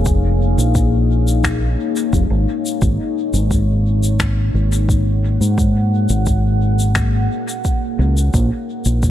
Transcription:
Already playing: fingered electric bass F1, ambient pad A#3 D#4 G#4 C#5 F5
0.05 kick, shaker
0.58 fingered electric bass A#1, shaker
0.75 kick, shaker
1.28 shaker
1.44 finger snap, kick, shaker
1.96 shaker
2.13 fingered electric bass F1, kick, shaker
2.30 fingered electric bass G#1
2.66 shaker
2.82 fingered electric bass G#1, kick, shaker
3.33 fingered electric bass G#1, shaker
3.51 kick, shaker
4.03 shaker
4.20 finger snap, kick, shaker
4.43 ambient pad F#5
4.54 fingered electric bass G#1
4.72 shaker
4.89 kick, shaker
5.41 fingered electric bass G#2, shaker
5.58 kick, shaker
6.09 fingered electric bass G#1, shaker
6.26 kick, shaker
6.79 shaker
6.95 finger snap, kick, shaker
7.49 shaker
7.65 kick, shaker
7.99 fingered electric bass C#2
8.17 shaker
8.34 fingered electric bass A#1, ambient pad G#3, kick, shaker
8.85 fingered electric bass A#1, shaker
9.03 kick, shaker

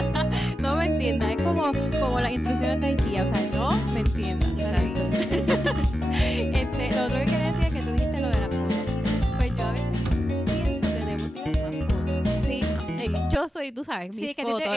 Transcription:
Already playing: picked electric bass B1, grand piano B3 D#4 E4 G#4
0.14 picked electric bass B1, clean electric guitar D#4
0.32 clean electric guitar G#4
0.40 picked electric bass B1
0.59 picked electric bass D#2
0.68 clean electric guitar F#4
0.85 clean electric guitar D#4
1.03 clean electric guitar C#4
1.20 picked electric bass D#2, grand piano C#4 D#4 F#4 A4
1.38 picked electric bass F#2, clean electric guitar C#4
1.56 clean electric guitar D#4
1.73 picked electric bass A1, clean electric guitar C#4
1.91 picked electric bass A1, clean electric guitar D#4
2.10 clean electric guitar G#4
2.18 picked electric bass A1
2.36 picked electric bass D#2
2.46 clean electric guitar F#4, grand piano F#5
2.63 clean electric guitar D#4, grand piano D#5
2.82 clean electric guitar C#4
2.98 picked electric bass D#2, grand piano B3 C#4 F#4 G#4, kick, closed hi-hat
3.16 picked electric bass B1, clean electric guitar C#4, closed hi-hat
3.34 clean electric guitar D#4, snare, closed hi-hat
3.52 picked electric bass C#2, clean electric guitar C#4, closed hi-hat
3.70 picked electric bass C#2, clean electric guitar E4, snare, closed hi-hat
3.88 clean electric guitar G#4, snare, closed hi-hat
3.97 picked electric bass C#2
4.06 kick, closed hi-hat
4.15 picked electric bass D#2
4.23 clean electric guitar F#4, closed hi-hat
4.41 clean electric guitar E4, kick, closed hi-hat
4.59 clean electric guitar D#4, snare, closed hi-hat
4.76 picked electric bass D#2, grand piano A#3 C#4 D#4 F#4, kick, closed hi-hat
4.95 picked electric bass A#1, clean electric guitar C#4, snare, closed hi-hat
5.12 clean electric guitar D#4, snare, closed hi-hat
5.30 picked electric bass C#2, clean electric guitar C#4, closed hi-hat
5.48 picked electric bass C#2, clean electric guitar D#4, snare, closed hi-hat
5.66 clean electric guitar G#4, closed hi-hat
5.75 picked electric bass C#2
5.84 kick, closed hi-hat
5.93 picked electric bass D#2
6.02 grand piano A#3 C#4 D#4 F#4, clean electric guitar F#4, closed hi-hat
6.19 clean electric guitar D#4, kick, closed hi-hat
6.37 clean electric guitar C#4, closed hi-hat
6.54 picked electric bass D#2, grand piano B3 D#4 E4 G#4, kick, closed hi-hat
6.73 picked electric bass G#1, clean electric guitar C#4, closed hi-hat
6.90 clean electric guitar D#4, snare, closed hi-hat
7.09 picked electric bass B1, clean electric guitar C#4, closed hi-hat
7.26 picked electric bass B1, clean electric guitar D#4, snare, closed hi-hat
7.45 clean electric guitar G#4, closed hi-hat
7.53 picked electric bass B1
7.62 kick, snare, closed hi-hat
7.71 picked electric bass D#2
7.80 clean electric guitar F#4, closed hi-hat
7.98 clean electric guitar D#4, kick, closed hi-hat
8.16 clean electric guitar C#4, closed hi-hat
8.32 picked electric bass A#1, grand piano C4 D4 F4 A4, kick, closed hi-hat
8.51 picked electric bass F2, clean electric guitar C4, closed hi-hat
8.69 clean electric guitar D4, snare, closed hi-hat
8.87 picked electric bass A1, clean electric guitar C4, closed hi-hat
9.04 picked electric bass A1, clean electric guitar D4, snare, closed hi-hat
9.22 clean electric guitar G4, kick, closed hi-hat
9.32 picked electric bass A1
9.40 kick, closed hi-hat
9.50 picked electric bass A#1
9.58 grand piano C4 D4 F4 G4, clean electric guitar F4, closed hi-hat
9.76 clean electric guitar D4, closed hi-hat
9.93 clean electric guitar C4, snare
10.05 floor tom
10.11 picked electric bass D#2, grand piano A#3 C#4 D#4 F#4, kick, closed hi-hat
10.29 clean electric guitar C#4, closed hi-hat
10.47 picked electric bass A#1, clean electric guitar D#4, snare, closed hi-hat
10.65 clean electric guitar C#4, kick, closed hi-hat
10.82 picked electric bass D#2, clean electric guitar D#4, snare, closed hi-hat
11.00 clean electric guitar G#4, closed hi-hat
11.10 picked electric bass D#2
11.18 closed hi-hat
11.36 clean electric guitar F#4, closed hi-hat
11.46 picked electric bass D#3
11.54 clean electric guitar D#4, kick, closed hi-hat
11.72 clean electric guitar C#4, closed hi-hat
11.81 picked electric bass D#2
11.89 picked electric bass E2, grand piano G#3 B3 D#4 F#4, kick, closed hi-hat
12.07 clean electric guitar C#4, closed hi-hat
12.25 picked electric bass B1, clean electric guitar D#4, snare, closed hi-hat
12.43 clean electric guitar C#4, kick, closed hi-hat
12.61 picked electric bass D#2, clean electric guitar D#4, snare, closed hi-hat
12.79 clean electric guitar G#4, closed hi-hat
12.88 picked electric bass E3
12.98 closed hi-hat
13.07 picked electric bass E2
13.14 clean electric guitar F#4, grand piano D#5, closed hi-hat

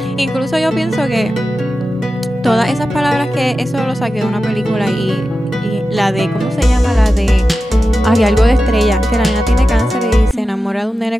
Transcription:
Already playing: tine electric piano B2 D3, nylon-string guitar C#4 C#5
0.05 tine electric piano F#3
0.27 tine electric piano B3, nylon-string guitar B3 B4
0.71 tine electric piano B2, nylon-string guitar A3 A4
0.93 tine electric piano D3, nylon-string guitar B3 B4
1.15 tine electric piano F#3, nylon-string guitar A3 A4
1.36 tine electric piano B2, nylon-string guitar B3 B4
1.58 tine electric piano D3, nylon-string guitar C#4 C#5
1.80 tine electric piano F#3
2.02 tine electric piano B3, nylon-string guitar B3 B4
2.46 tine electric piano B2, nylon-string guitar F#3 F#4
2.68 tine electric piano D3, nylon-string guitar D4 D5
2.90 tine electric piano F#3, nylon-string guitar F#3 F#4
3.11 tine electric piano B2, nylon-string guitar B3 B4
3.33 tine electric piano D3, nylon-string guitar C#4 C#5
3.55 tine electric piano E3
3.77 tine electric piano G3, nylon-string guitar B3 B4
4.21 tine electric piano B2, nylon-string guitar A3 A4
4.43 tine electric piano D3, nylon-string guitar B3 B4
4.65 tine electric piano E3, nylon-string guitar A3 A4
4.87 tine electric piano B2, nylon-string guitar B3 B4
5.09 tine electric piano D3, nylon-string guitar C#4 C#5
5.31 tine electric piano E3
5.52 tine electric piano G3, nylon-string guitar B3 B4
5.97 tine electric piano B2, nylon-string guitar G3 G4
6.18 tine electric piano D3, nylon-string guitar E3 E4
6.40 tine electric piano E3, nylon-string guitar D4 D5
6.62 808-style bass B1, nylon-string guitar B3 B4, ambient pad B4 C#5 F#5 C#6, kick, closed hi-hat, crash
6.84 808-style bass F#2, nylon-string guitar C#4 C#5
6.95 808-style bass B1, kick
7.06 closed hi-hat
7.17 closed hi-hat
7.28 808-style bass B1, nylon-string guitar B3 B4, kick, closed hi-hat
7.39 closed hi-hat
7.50 snare, closed hi-hat
7.61 closed hi-hat
7.71 808-style bass B1, nylon-string guitar A3 A4, kick, closed hi-hat
7.82 closed hi-hat
7.93 nylon-string guitar B3 B4, closed hi-hat
8.04 808-style bass F#2, closed hi-hat
8.15 nylon-string guitar A3 A4, closed hi-hat
8.21 808-style bass B1
8.26 closed hi-hat
8.37 808-style bass B1, nylon-string guitar B3 B4, kick, closed hi-hat
8.59 nylon-string guitar C#4 C#5
8.81 closed hi-hat
8.92 closed hi-hat
9.03 nylon-string guitar B3 B4, closed hi-hat
9.14 closed hi-hat
9.25 snare, closed hi-hat
9.36 closed hi-hat
9.46 808-style bass B1, nylon-string guitar F#3 F#4, kick, closed hi-hat
9.57 808-style bass B1, kick, closed hi-hat
9.69 nylon-string guitar D4 D5, closed hi-hat
9.79 808-style bass B2, closed hi-hat
9.90 nylon-string guitar F#3 F#4, closed hi-hat
10.01 closed hi-hat
10.12 808-style bass B1, nylon-string guitar B3 B4, ambient pad B4 E5 G5, kick, closed hi-hat

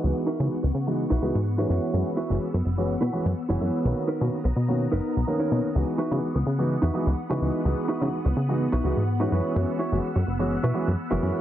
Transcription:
Already playing: string machine B3 F#5
0.03 analog synth bass C#2, grand piano E3 G#3 B3 D#4 F#4, string machine C#6
0.27 clean electric guitar D#4 E4 F#4 A#4
0.39 analog synth bass C#3, grand piano E3 G#3 B3 D#4 F#4
0.63 analog synth bass C#2, muted clean electric guitar stroke
0.74 analog synth bass C#3, muted clean electric guitar stroke
0.87 grand piano E3 G#3 B3 D#4 F#4
1.10 analog synth bass B1, clean electric guitar D#4 E4 F#4 B4
1.22 analog synth bass C#2, grand piano E3 G#3 B3 D#4 F#4
1.35 analog synth bass G#2
1.58 grand piano E3 G#3 B3 C#4 F#4, clean electric guitar D#4 E4 F#4 B4
1.69 analog synth bass F#2, clean electric guitar E4 F#4 B4, string machine F#5 E6
1.93 analog synth bass F#2, grand piano E3 G#3 B3 C#4 F#4
2.17 clean electric guitar E4 F#4 B4
2.30 analog synth bass F#1, grand piano E3 G#3 B3 C#4 F#4
2.53 analog synth bass F#2, muted clean electric guitar stroke
2.64 analog synth bass F#1, muted clean electric guitar stroke
2.77 grand piano E3 G#3 B3 C#4 F#4
3.01 analog synth bass B2, clean electric guitar E4 F#4 B4
3.13 grand piano E3 G#3 B3 C#4 F#4
3.25 analog synth bass F#2
3.49 analog synth bass F#1, grand piano E3 G#3 B3 C#4 F#4, clean electric guitar E4 F#4 C#5
3.61 analog synth bass F#2
3.84 analog synth bass B1, grand piano D#3 A#3 B3 C#4 F#4, string machine A#5 D#6
4.08 clean electric guitar D#4 A#4 B4
4.20 analog synth bass B2, grand piano D#3 A#3 B3 C#4 F#4
4.44 analog synth bass B1, muted clean electric guitar stroke
4.55 analog synth bass B2, muted clean electric guitar stroke
4.68 grand piano D#3 A#3 B3 C#4 F#4
4.92 analog synth bass F#1, clean electric guitar D#4 A#4 B4
5.16 analog synth bass B1
5.27 grand piano D#3 A#3 B3 C#4 A#4
5.39 clean electric guitar D#4 A#4 C#5
5.51 analog synth bass B2, grand piano D#3 A#3 B3 C#4 A#4
5.75 analog synth bass C#2, grand piano E3 G#3 B3 D#4 F#4, string machine B3 F#5
5.98 clean electric guitar D#4 E4 F#4 B4
6.11 analog synth bass C#3, grand piano E3 G#3 B3 D#4 F#4
6.34 analog synth bass C#2, muted clean electric guitar stroke
6.46 analog synth bass C#3, muted clean electric guitar stroke
6.58 grand piano E3 G#3 B3 D#4 F#4
6.82 analog synth bass E2, clean electric guitar D#4 E4 F#4 B4
6.94 grand piano E3 G#3 B3 D#4 F#4
7.06 analog synth bass C#2
7.30 analog synth bass C#3, grand piano E3 G#3 B3 F#4 D#5, clean electric guitar D#4 E4 F#4 B4
7.42 analog synth bass C#2
7.65 analog synth bass C#2, grand piano E3 G#3 B3 D#4 F#4
7.88 clean electric guitar D#4 E4 F#4 B4
8.01 analog synth bass C#3, grand piano E3 G#3 B3 D#4 F#4
8.25 analog synth bass C#2, muted clean electric guitar stroke
8.36 analog synth bass C#3, muted clean electric guitar stroke
8.49 grand piano E3 G#3 B3 D#4 F#4
8.72 analog synth bass B1, clean electric guitar D#4 E4 F#4 B4
8.84 analog synth bass C#2, grand piano E3 G#3 B3 D#4 F#4
8.97 analog synth bass G#2
9.20 grand piano E3 G#3 B3 C#4 F#4, clean electric guitar D#4 E4 F#4 B4
9.31 analog synth bass F#2, clean electric guitar E4 F#4 B4, string machine E6
9.55 analog synth bass F#2, grand piano E3 G#3 B3 C#4 F#4
9.79 clean electric guitar E4 F#4 C#5
9.92 analog synth bass F#1, grand piano E3 G#3 B3 C#4 F#4
10.16 analog synth bass F#2, muted clean electric guitar stroke
10.27 analog synth bass F#1, muted clean electric guitar stroke
10.39 grand piano E3 G#3 B3 C#4 F#4
10.63 analog synth bass B2, clean electric guitar E4 F#4 B4
10.74 grand piano E3 G#3 B3 C#4 F#4
10.87 analog synth bass F#2
11.10 analog synth bass F#1, grand piano E3 G#3 B3 C#4 F#4, clean electric guitar E4 F#4 A#4
11.23 analog synth bass F#2

